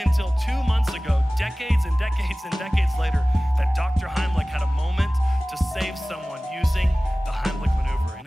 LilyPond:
<<
  \new Staff \with { instrumentName = "Celesta" } { \time 4/4 \key e \minor \tempo 4 = 146 b''8. a''16 g''8. a''16 b''8 g''8 a''8 r8 | b''8 c'''8 b''8. a''8. g''8 fis''4 | a''8. g''16 fis''8. g''16 a''8 g''8 b''8 r8 | c'''8 g''8 fis''8. e''8. dis''8 e''8 fis''8 |
b''8. a''16 g''8. a''16 b''8 g''8 b''8 r8 | }
  \new Staff \with { instrumentName = "808-style bass" } { \clef bass \time 4/4 \key e \minor b,,4. b,,8 r8 b,,8. b,16 r8 | b,,4. r4 b,,4 b,,8 | c,4. c,4 c,4. | c,4 r8 c,8 r2 |
e,,8 e,,2 e,,8. e,16 r8 | }
  \new DrumStaff \with { instrumentName = "Drums" } \drummode { \time 4/4 <hh bd>8 hh8 hh8 <hh bd>8 <hc hh sn>8 <hh bd>8 hh8 hh8 | <hh bd>8 hh8 hh8 hh8 <hc hh sn>8 <hh bd>8 hh8 <hh bd>8 | <hh bd>8 hh8 hh8 <hh bd>8 <hc hh sn>8 <hh bd>8 hh8 hh8 | <hh bd>8 hho8 hh8 <hh bd>8 <hc hh sn>8 hh8 \tuplet 3/2 { hh16 hh16 hh16 hh16 r16 r16 } |
<cymc bd>8 <hh bd>8 hh8 hh8 <hc hh sn>8 <hh bd>8 hh8 hh8 | }
>>